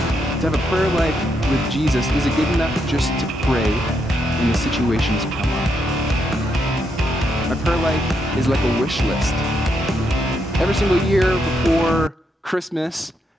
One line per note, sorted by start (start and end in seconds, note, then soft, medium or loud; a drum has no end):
0.10 0.30 D1 medium
0.10 0.31 D2 medium
0.10 0.31 A2 medium
0.10 0.32 D3 medium
0.10 kick loud
0.10 open hi-hat medium
0.32 0.53 D1 medium
0.32 0.50 D2 medium
0.32 0.50 A2 medium
0.32 open hi-hat medium
0.54 0.96 E1 medium
0.54 0.98 E2 loud
0.54 0.98 B2 medium
0.54 0.99 E3 loud
0.54 kick loud
0.54 open hi-hat medium
0.77 open hi-hat medium
0.98 1.19 D1 medium
0.98 1.20 D2 medium
0.98 1.21 A2 medium
0.98 1.21 D3 medium
0.98 kick loud
0.98 snare loud
0.98 open hi-hat medium
1.20 1.42 D1 medium
1.20 1.39 D2 medium
1.20 1.39 A2 medium
1.20 open hi-hat soft
1.43 1.64 G1 medium
1.43 1.65 G2 medium
1.43 1.65 D3 medium
1.43 1.66 G3 loud
1.43 kick loud
1.43 open hi-hat medium
1.65 muted fingered electric bass stroke soft
1.65 muted distorted electric guitar stroke medium
1.65 muted overdriven electric guitar stroke medium
1.65 open hi-hat medium
1.87 2.08 C2 medium
1.87 2.09 C3 medium
1.87 2.10 G3 medium
1.87 2.10 C4 loud
1.87 kick loud
1.87 open hi-hat medium
2.09 2.51 D1 medium
2.09 2.54 D2 medium
2.09 2.54 A2 medium
2.09 2.55 D3 medium
2.09 kick loud
2.09 open hi-hat medium
2.31 open hi-hat medium
2.54 2.75 E1 medium
2.54 2.76 E2 medium
2.54 2.76 B2 medium
2.54 2.77 E3 medium
2.54 kick loud
2.54 open hi-hat medium
2.76 2.97 D1 medium
2.76 2.95 D2 medium
2.76 2.95 A2 medium
2.76 snare loud
2.76 open hi-hat medium
2.98 3.20 C2 medium
2.98 3.20 C3 medium
2.98 3.21 G3 medium
2.98 3.21 C4 medium
2.98 kick loud
2.98 open hi-hat medium
3.20 muted fingered electric bass stroke soft
3.20 muted distorted electric guitar stroke medium
3.20 muted overdriven electric guitar stroke medium
3.20 open hi-hat medium
3.43 3.64 F1 medium
3.43 3.65 F2 medium
3.43 3.65 C3 medium
3.43 3.65 F3 medium
3.43 kick loud
3.43 open hi-hat medium
3.65 3.86 D1 medium
3.65 3.87 D2 medium
3.65 3.87 A2 medium
3.65 3.87 D3 loud
3.65 kick loud
3.65 open hi-hat medium
3.87 4.08 D1 medium
3.87 4.06 D2 medium
3.87 4.06 A2 medium
3.87 open hi-hat medium
4.10 4.51 E1 medium
4.10 4.54 E2 medium
4.10 4.54 B2 medium
4.10 4.55 E3 medium
4.10 kick loud
4.10 open hi-hat medium
4.32 open hi-hat medium
4.54 4.75 D1 medium
4.54 4.76 D2 medium
4.54 4.76 A2 medium
4.54 4.77 D3 loud
4.54 kick loud
4.54 snare loud
4.54 open hi-hat medium
4.76 4.97 D1 medium
4.76 4.95 D2 medium
4.76 4.95 A2 medium
4.76 open hi-hat medium
4.99 5.20 G1 medium
4.99 5.21 G2 loud
4.99 5.21 D3 loud
4.99 5.21 G3 loud
4.99 kick loud
4.99 open hi-hat medium
5.21 muted distorted electric guitar stroke medium
5.21 muted fingered electric bass stroke soft
5.21 muted overdriven electric guitar stroke medium
5.21 open hi-hat soft
5.43 5.65 C2 medium
5.43 5.66 C3 medium
5.43 5.66 G3 medium
5.43 5.66 C4 medium
5.43 kick loud
5.43 open hi-hat medium
5.66 6.07 D1 medium
5.66 6.10 D2 medium
5.66 6.10 A2 medium
5.66 6.11 D3 medium
5.66 kick loud
5.66 open hi-hat medium
5.89 open hi-hat medium
6.10 6.31 E1 medium
6.10 6.32 E2 medium
6.10 6.33 B2 medium
6.10 6.33 E3 loud
6.10 kick loud
6.10 open hi-hat medium
6.32 6.54 D1 medium
6.32 6.51 D2 medium
6.32 6.51 A2 medium
6.32 snare loud
6.32 open hi-hat medium
6.55 6.76 C2 medium
6.55 6.77 C3 medium
6.55 6.77 G3 medium
6.55 6.77 C4 medium
6.55 kick loud
6.55 open hi-hat medium
6.76 muted distorted electric guitar stroke medium
6.76 muted fingered electric bass stroke soft
6.76 muted overdriven electric guitar stroke medium
6.76 open hi-hat medium
6.99 7.20 F1 medium
6.99 7.21 F2 medium
6.99 7.21 C3 medium
6.99 7.22 F3 medium
6.99 kick loud
6.99 open hi-hat medium
7.21 7.42 D1 medium
7.21 7.43 D2 medium
7.21 7.43 A2 loud
7.21 7.44 D3 medium
7.21 kick loud
7.21 open hi-hat medium
7.44 7.65 D1 medium
7.44 7.62 D2 medium
7.44 7.62 A2 medium
7.44 open hi-hat medium
7.66 8.08 E1 medium
7.66 8.10 E2 medium
7.66 8.10 B2 medium
7.66 8.10 E3 medium
7.66 kick loud
7.66 open hi-hat medium
7.88 open hi-hat medium
8.10 8.31 D1 medium
8.10 8.32 D2 medium
8.10 8.33 A2 medium
8.10 8.33 D3 loud
8.10 kick loud
8.10 snare loud
8.10 open hi-hat medium
8.32 8.53 D1 medium
8.32 8.51 D2 medium
8.32 8.51 A2 medium
8.32 open hi-hat soft
8.55 8.76 G1 medium
8.55 8.77 G2 medium
8.55 8.77 D3 medium
8.55 8.77 G3 loud
8.55 kick loud
8.55 open hi-hat medium
8.77 muted distorted electric guitar stroke medium
8.77 muted fingered electric bass stroke soft
8.77 muted overdriven electric guitar stroke medium
8.77 open hi-hat soft
9.00 9.20 C2 medium
9.00 9.21 C3 medium
9.00 9.22 G3 loud
9.00 9.22 C4 loud
9.00 kick loud
9.00 open hi-hat medium
9.22 9.63 D1 medium
9.22 9.66 D2 medium
9.22 9.66 A2 medium
9.22 9.66 D3 medium
9.22 kick loud
9.22 open hi-hat medium
9.44 open hi-hat medium
9.66 9.87 E1 medium
9.66 9.88 E2 medium
9.66 9.88 B2 medium
9.66 9.89 E3 loud
9.66 kick loud
9.66 snare soft
9.66 open hi-hat medium
9.88 10.09 D1 medium
9.88 10.07 D2 medium
9.88 10.07 A2 medium
9.88 snare loud
9.88 open hi-hat medium
10.10 10.31 C2 medium
10.10 10.32 C3 medium
10.10 10.33 G3 medium
10.10 10.33 C4 loud
10.10 kick loud
10.10 open hi-hat medium
10.32 muted distorted electric guitar stroke medium
10.32 muted fingered electric bass stroke soft
10.32 muted overdriven electric guitar stroke medium
10.32 open hi-hat medium
10.55 10.76 F1 medium
10.55 10.77 F2 medium
10.55 10.77 C3 medium
10.55 10.77 F3 loud
10.55 kick loud
10.55 open hi-hat medium
10.77 10.98 D1 medium
10.77 10.99 D2 medium
10.77 10.99 A2 medium
10.77 11.00 D3 loud
10.77 kick loud
10.77 open hi-hat medium
11.00 11.20 D1 medium
11.00 11.18 D2 medium
11.00 11.18 A2 medium
11.00 open hi-hat medium
11.21 11.63 E1 medium
11.21 11.65 E2 medium
11.21 11.66 B2 loud
11.21 11.66 E3 loud
11.21 kick loud
11.21 open hi-hat medium
11.44 open hi-hat medium
11.66 11.87 D1 loud
11.66 11.87 D2 medium
11.66 11.88 A2 medium
11.66 11.88 D3 medium
11.66 kick loud
11.66 snare loud
11.66 open hi-hat medium
11.88 12.07 D1 medium
11.88 12.06 D2 medium
11.88 12.07 A2 medium
11.88 open hi-hat medium